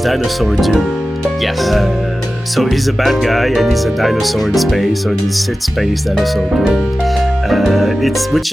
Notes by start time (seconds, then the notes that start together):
Already playing: F1 F4 A4 D5
0.23 C5, cross-stick, hi-hat pedal, ride
0.41 C2
0.57 E2 D#3 G3 C#4 F4 C5, ride
0.73 D#2 C#4 G4 A#4, kick, ride
1.23 C#5, hi-hat pedal, ride
1.48 B4
1.57 F4 G4 C5, ride
1.72 A#1, kick, ride
2.22 cross-stick, hi-hat pedal, ride
2.56 C3 G#3 A#3 G4, ride
2.71 G#1, kick, ride
3.05 D#4 G4 C5, snare, ride
3.21 hi-hat pedal
3.55 G4 A#4 D5, ride
3.70 D#2, kick, ride
4.04 C5
4.20 G#4, cross-stick, hi-hat pedal, ride
4.37 snare
4.53 D#3 G3 B3 D4 F4 G4, snare, ride
4.69 G2, kick, ride
5.18 hi-hat pedal, ride
5.53 muted upright bass stroke
5.68 D2, kick, ride
6.17 B4 D#5, cross-stick, hi-hat pedal, ride
6.51 D2 D3 A#3 C4 D#4
6.65 C2 G4 A#4 D5, kick, ride
6.99 F5, ride
7.16 F5, hi-hat pedal, ride
7.49 A#3 C4 D4 D#4 D#5, muted upright bass stroke
7.65 G1 G4 A#4 D5, kick, ride
8.15 C5, cross-stick, hi-hat pedal, ride